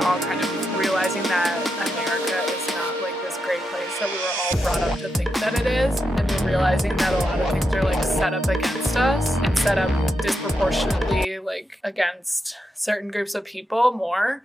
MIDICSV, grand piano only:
0, 0, Header, 1, 2, 480
1, 0, Start_track
1, 0, Key_signature, -6, "minor"
1, 0, Tempo, 410959
1, 1455, Time_signature, 4, 2, 24, 8
1, 13136, End_track
2, 0, Start_track
2, 0, Title_t, "Grand piano"
2, 0, Program_c, 0, 0
2, 14, Note_on_c, 0, 63, 60
2, 84, Note_off_c, 0, 63, 0
2, 144, Note_on_c, 0, 63, 63
2, 204, Note_off_c, 0, 63, 0
2, 253, Note_on_c, 0, 70, 90
2, 324, Note_off_c, 0, 70, 0
2, 382, Note_on_c, 0, 63, 62
2, 443, Note_off_c, 0, 63, 0
2, 494, Note_on_c, 0, 70, 94
2, 564, Note_off_c, 0, 70, 0
2, 624, Note_on_c, 0, 63, 61
2, 683, Note_off_c, 0, 63, 0
2, 733, Note_on_c, 0, 63, 59
2, 803, Note_off_c, 0, 63, 0
2, 862, Note_on_c, 0, 70, 91
2, 922, Note_off_c, 0, 70, 0
2, 973, Note_on_c, 0, 63, 65
2, 1043, Note_off_c, 0, 63, 0
2, 1103, Note_on_c, 0, 63, 63
2, 1163, Note_off_c, 0, 63, 0
2, 1212, Note_on_c, 0, 70, 88
2, 1283, Note_off_c, 0, 70, 0
2, 1343, Note_on_c, 0, 63, 65
2, 1403, Note_off_c, 0, 63, 0
2, 1452, Note_on_c, 0, 70, 96
2, 1523, Note_off_c, 0, 70, 0
2, 1582, Note_on_c, 0, 63, 65
2, 1642, Note_off_c, 0, 63, 0
2, 1696, Note_on_c, 0, 63, 57
2, 1765, Note_off_c, 0, 63, 0
2, 1822, Note_on_c, 0, 70, 92
2, 1882, Note_off_c, 0, 70, 0
2, 1933, Note_on_c, 0, 70, 100
2, 2003, Note_off_c, 0, 70, 0
2, 2064, Note_on_c, 0, 63, 65
2, 2123, Note_off_c, 0, 63, 0
2, 2174, Note_on_c, 0, 63, 65
2, 2244, Note_off_c, 0, 63, 0
2, 2305, Note_on_c, 0, 70, 93
2, 2364, Note_off_c, 0, 70, 0
2, 2414, Note_on_c, 0, 70, 98
2, 2484, Note_off_c, 0, 70, 0
2, 2542, Note_on_c, 0, 63, 65
2, 2603, Note_off_c, 0, 63, 0
2, 2652, Note_on_c, 0, 63, 62
2, 2723, Note_off_c, 0, 63, 0
2, 2780, Note_on_c, 0, 70, 92
2, 2841, Note_off_c, 0, 70, 0
2, 2893, Note_on_c, 0, 70, 101
2, 2964, Note_off_c, 0, 70, 0
2, 3023, Note_on_c, 0, 63, 65
2, 3083, Note_off_c, 0, 63, 0
2, 3134, Note_on_c, 0, 63, 67
2, 3204, Note_off_c, 0, 63, 0
2, 3263, Note_on_c, 0, 70, 97
2, 3323, Note_off_c, 0, 70, 0
2, 12976, Note_on_c, 0, 82, 100
2, 13045, Note_off_c, 0, 82, 0
2, 13136, End_track
0, 0, End_of_file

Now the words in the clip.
all kind of realizing that America is not like this great place that we were all brought up to think that it is and we're Mhm. realizing that a lot of things are like set up against us and set up disproportionately like against certain groups of people more.